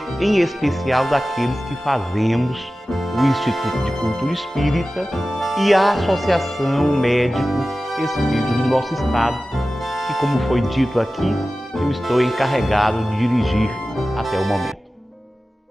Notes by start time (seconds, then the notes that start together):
Already playing: G4 A#4 E5
0.07 C2 C3 E3 A#3 C4 G4 G5
0.62 F2 F3 A3 C4 A4 C5 F5 A5
0.91 C5 F5 A5
1.46 C2 C3 F3 A3 C4 A4 G5
1.75 A4 C5 F5
2.32 F2 F3 A3 C4 A4 F5
2.88 F2 F3 A3 C4 F4 A4 C5 C6
3.17 A4 C5 E5
3.72 C2 C3 F3 A3 C4 A4 D5
4.00 F2 F3 A3 C4 F4 A4 C5
4.55 C2 C3 F3 A3 C4 A4 F5
4.85 G5
5.11 F2 F3 A3 D4 A4 D5 F5 A5
5.40 D5 F5 A5
5.68 F5
5.94 F2 F3 A3 D4 A4 G5
6.22 F2 F3 A3 D4 A4 D5 F5
6.77 F2 F3 A3 D4 A4 A5
7.06 F1
7.12 E2
7.19 F2
7.26 F#2
7.32 G1 G2 D3 G3 B3 G4 B4 E5 G5
7.60 F5
7.86 G5
8.14 D2 D3 G3 B3 G4 B4 D5
8.42 G1 G2 D3 G3 B3 G4
8.97 D2 D3 G3 B3 G4 B5
9.52 C2 C3 F3 A3 C4 A4 C5 F5 A5
9.80 C5 F5 A5
10.34 C2 C3 F3 A3 C4 A4 F5
10.62 C2 C3 E3 G3 C4 G4 C5 E5 A5
11.17 G1 G2 E3 G3 C4 G4 G5
11.74 F2 F3 A3 C4 F4 A4 C5 A5
12.03 A4 C5 E5
12.57 C2 C3 F3 A3 C4 A4 D5
12.79 D5
12.85 F2 F3 A3 C4 F4 A4 C5
13.40 C2 C3 F3 A3 C4 A4 C6
13.69 A#1
13.75 A1
13.83 A#1
13.89 B1
13.95 C2 C3 E3 G3 C4 G4 C5 E5 G5
14.23 C5 E5 A5